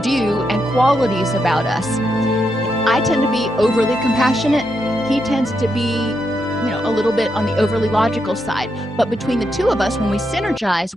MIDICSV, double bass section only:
0, 0, Header, 1, 2, 480
1, 0, Start_track
1, 0, Tempo, 873362
1, 994, Time_signature, 4, 2, 24, 8
1, 1480, Tempo, 928793
1, 5553, End_track
2, 0, Start_track
2, 0, Title_t, "Double bass section"
2, 0, Program_c, 0, 48
2, 43, Note_on_c, 0, 35, 72
2, 461, Note_off_c, 0, 35, 0
2, 516, Note_on_c, 0, 35, 75
2, 938, Note_off_c, 0, 35, 0
2, 991, Note_on_c, 0, 33, 87
2, 1421, Note_off_c, 0, 33, 0
2, 1478, Note_on_c, 0, 33, 78
2, 1911, Note_off_c, 0, 33, 0
2, 1965, Note_on_c, 0, 33, 79
2, 2383, Note_off_c, 0, 33, 0
2, 2441, Note_on_c, 0, 33, 76
2, 2854, Note_off_c, 0, 33, 0
2, 2909, Note_on_c, 0, 31, 76
2, 3332, Note_off_c, 0, 31, 0
2, 3389, Note_on_c, 0, 31, 64
2, 3817, Note_off_c, 0, 31, 0
2, 3874, Note_on_c, 0, 31, 65
2, 4305, Note_off_c, 0, 31, 0
2, 4363, Note_on_c, 0, 31, 64
2, 4789, Note_off_c, 0, 31, 0
2, 4850, Note_on_c, 0, 36, 72
2, 5244, Note_off_c, 0, 36, 0
2, 5553, End_track
0, 0, End_of_file